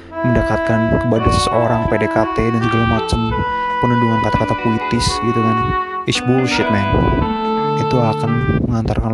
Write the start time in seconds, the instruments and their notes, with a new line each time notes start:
0.12 cor anglais E4
1.16 cor anglais F#4, clean electric guitar D5
1.39 clean electric guitar F#5
1.53 cor anglais E4
1.62 clean electric guitar A5
1.88 cor anglais E4, clean electric guitar E4
2.23 cor anglais F#4
2.61 cor anglais G4
2.96 cor anglais A4
3.31 cor anglais B4
4.36 clean electric guitar D4
4.58 clean electric guitar F#4
4.81 clean electric guitar G#4
5.09 cor anglais F#4
6.15 clean electric guitar B3
6.38 clean electric guitar D4
6.51 cor anglais B4
6.61 clean electric guitar E4
7.21 clean electric guitar A3, cor anglais A4
7.57 clean electric guitar D3
8.27 cor anglais G4